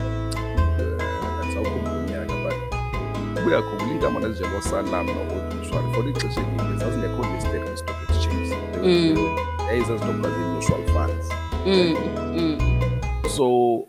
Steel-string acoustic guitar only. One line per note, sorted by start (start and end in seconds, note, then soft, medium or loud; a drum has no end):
0.00 0.34 E3 medium
0.00 0.35 A3 medium
0.00 0.35 C4 medium
0.00 0.36 E4 medium
0.35 0.77 E3 medium
0.35 0.78 A3 medium
0.35 0.78 C4 medium
0.35 0.78 E4 medium
0.78 muted steel-string acoustic guitar stroke medium
1.21 1.42 E3 medium
1.21 1.43 A3 soft
1.21 1.42 C4 soft
1.21 1.41 E4 medium
1.42 1.64 A3 medium
1.42 1.64 C4 medium
1.42 1.63 E4 medium
1.64 2.07 B2 medium
1.64 2.05 D3 medium
1.64 2.06 G#3 medium
1.64 2.06 B3 medium
1.64 2.07 E4 medium
2.06 2.49 D3 soft
2.06 2.49 G#3 medium
2.06 2.50 B3 medium
2.06 2.50 E4 medium
2.50 muted steel-string acoustic guitar stroke medium
2.93 3.14 D3 soft
2.93 3.14 G#3 medium
2.93 3.14 B3 medium
2.93 3.13 E4 medium
3.15 3.35 D3 medium
3.15 3.36 G#3 medium
3.15 3.35 B3 medium
3.15 3.35 E4 medium
3.35 3.77 E3 medium
3.35 3.78 A3 medium
3.35 3.79 C4 medium
3.35 3.79 E4 medium
3.78 4.21 E3 medium
3.78 4.21 A3 medium
3.78 4.22 C4 medium
3.78 4.22 E4 medium
4.22 muted steel-string acoustic guitar stroke medium
4.65 4.86 E3 medium
4.65 4.86 A3 medium
4.65 4.85 C4 medium
4.65 4.84 E4 soft
4.85 5.07 A3 medium
4.85 5.07 C4 medium
4.85 5.06 E4 medium
5.06 5.49 B2 medium
5.06 5.49 D3 medium
5.06 5.50 G#3 medium
5.06 5.50 B3 medium
5.06 5.50 E4 medium
5.50 5.92 D3 medium
5.50 5.92 G#3 medium
5.50 5.93 B3 medium
5.50 5.93 E4 medium
5.93 muted steel-string acoustic guitar stroke medium
6.36 6.57 D3 soft
6.36 6.57 G#3 soft
6.36 6.58 B3 medium
6.36 6.57 E4 medium
6.58 6.79 D3 medium
6.58 6.80 G#3 medium
6.58 6.80 B3 medium
6.58 6.79 E4 medium
6.79 7.21 E3 medium
6.79 7.22 A3 medium
6.79 7.22 C4 medium
6.79 7.23 E4 medium
7.23 7.65 E3 soft
7.23 7.65 A3 medium
7.23 7.65 C4 soft
7.23 7.66 E4 medium
7.66 muted steel-string acoustic guitar stroke medium
8.09 8.30 E3 soft
8.09 8.30 A3 medium
8.09 8.30 C4 medium
8.09 8.29 E4 medium
8.31 8.52 A3 medium
8.31 8.51 C4 medium
8.31 8.51 E4 medium
8.51 8.94 B2 medium
8.51 8.92 D3 medium
8.51 8.93 G#3 medium
8.51 8.94 B3 medium
8.51 8.95 E4 medium
8.94 9.36 D3 soft
8.94 9.36 G#3 medium
8.94 9.37 B3 medium
8.94 9.37 E4 medium
9.37 muted steel-string acoustic guitar stroke medium
9.80 10.01 D3 medium
9.80 10.01 G#3 soft
9.80 10.01 B3 medium
9.80 10.00 E4 medium
10.01 10.23 D3 medium
10.01 10.23 G#3 medium
10.01 10.23 B3 medium
10.01 10.22 E4 medium
10.23 10.66 E3 medium
10.23 10.66 A3 medium
10.23 10.66 C4 medium
10.23 10.66 E4 medium
10.67 11.09 E3 medium
10.67 11.09 A3 medium
10.67 11.09 C4 medium
10.67 11.10 E4 medium
11.10 muted steel-string acoustic guitar stroke medium
11.52 11.73 E3 soft
11.52 11.73 A3 soft
11.52 11.73 C4 medium
11.52 11.73 E4 medium
11.74 11.95 A3 medium
11.74 11.95 C4 medium
11.74 11.95 E4 medium
11.95 12.38 B2 medium
11.95 12.37 D3 medium
11.95 12.38 G#3 medium
11.95 12.38 B3 medium
11.95 12.39 E4 medium
12.38 12.80 D3 medium
12.38 12.81 G#3 medium
12.38 12.81 B3 medium
12.38 12.81 E4 soft
12.82 muted steel-string acoustic guitar stroke medium
13.25 13.38 D3 soft
13.25 13.38 G#3 medium
13.25 13.38 B3 medium
13.25 13.38 E4 soft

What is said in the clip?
eh, andisawukhumbula unyaka but ubuyakhumbula iinkampani ezinjengosanlam no-old mutual for ixesha elide zazingekho listed kwi-stock exchange They were- they were- yayizezinto kuthiwa zii-mutual funds mm, mm, so